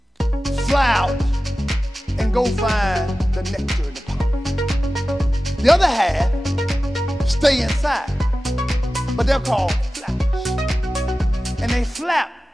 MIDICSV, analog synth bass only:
0, 0, Header, 1, 2, 480
1, 0, Start_track
1, 0, Key_signature, 6, "major"
1, 0, Tempo, 500000
1, 195, Time_signature, 4, 2, 24, 8
1, 11556, End_track
2, 0, Start_track
2, 0, Title_t, "Analog synth bass"
2, 0, Program_c, 0, 38
2, 434, Note_on_c, 0, 30, 97
2, 766, Note_off_c, 0, 30, 0
2, 797, Note_on_c, 0, 30, 80
2, 1124, Note_off_c, 0, 30, 0
2, 1154, Note_on_c, 0, 30, 88
2, 1486, Note_off_c, 0, 30, 0
2, 1517, Note_on_c, 0, 37, 78
2, 1616, Note_off_c, 0, 37, 0
2, 1997, Note_on_c, 0, 30, 86
2, 2096, Note_off_c, 0, 30, 0
2, 2354, Note_on_c, 0, 30, 97
2, 2686, Note_off_c, 0, 30, 0
2, 2717, Note_on_c, 0, 30, 81
2, 3044, Note_off_c, 0, 30, 0
2, 3074, Note_on_c, 0, 30, 87
2, 3406, Note_off_c, 0, 30, 0
2, 3438, Note_on_c, 0, 37, 78
2, 3536, Note_off_c, 0, 37, 0
2, 3917, Note_on_c, 0, 30, 91
2, 4016, Note_off_c, 0, 30, 0
2, 4274, Note_on_c, 0, 30, 96
2, 4606, Note_off_c, 0, 30, 0
2, 4638, Note_on_c, 0, 30, 79
2, 4965, Note_off_c, 0, 30, 0
2, 4995, Note_on_c, 0, 30, 90
2, 5326, Note_off_c, 0, 30, 0
2, 5358, Note_on_c, 0, 37, 79
2, 5456, Note_off_c, 0, 37, 0
2, 5838, Note_on_c, 0, 30, 91
2, 5936, Note_off_c, 0, 30, 0
2, 6195, Note_on_c, 0, 30, 98
2, 6526, Note_off_c, 0, 30, 0
2, 6558, Note_on_c, 0, 30, 81
2, 6884, Note_off_c, 0, 30, 0
2, 6915, Note_on_c, 0, 30, 90
2, 7246, Note_off_c, 0, 30, 0
2, 7277, Note_on_c, 0, 37, 80
2, 7376, Note_off_c, 0, 37, 0
2, 7757, Note_on_c, 0, 30, 92
2, 7856, Note_off_c, 0, 30, 0
2, 8114, Note_on_c, 0, 35, 92
2, 8446, Note_off_c, 0, 35, 0
2, 8477, Note_on_c, 0, 35, 80
2, 8804, Note_off_c, 0, 35, 0
2, 8835, Note_on_c, 0, 35, 90
2, 9166, Note_off_c, 0, 35, 0
2, 9197, Note_on_c, 0, 30, 83
2, 9296, Note_off_c, 0, 30, 0
2, 9677, Note_on_c, 0, 35, 91
2, 9775, Note_off_c, 0, 35, 0
2, 10034, Note_on_c, 0, 35, 96
2, 10366, Note_off_c, 0, 35, 0
2, 10397, Note_on_c, 0, 35, 82
2, 10724, Note_off_c, 0, 35, 0
2, 10754, Note_on_c, 0, 35, 93
2, 11086, Note_off_c, 0, 35, 0
2, 11118, Note_on_c, 0, 30, 79
2, 11216, Note_off_c, 0, 30, 0
2, 11556, End_track
0, 0, End_of_file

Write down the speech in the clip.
fly out and go find the nectar and the pollen. The other half stay inside, but they're called flappers. And they flap,